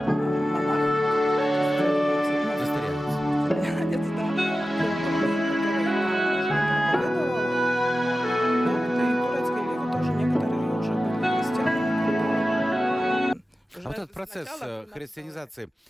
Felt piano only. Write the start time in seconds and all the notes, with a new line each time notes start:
0.07 A2 F#3 D4 A4
1.79 F#3 D4 A4
3.50 E3 G#3 E4 C#5
5.21 G#3 E4 C#5
6.93 B2 F#3 E4 F#4
8.65 F#3 E4 G#4
10.35 A2 E3 A3 C#4 B4
12.07 A3 C#4 G#4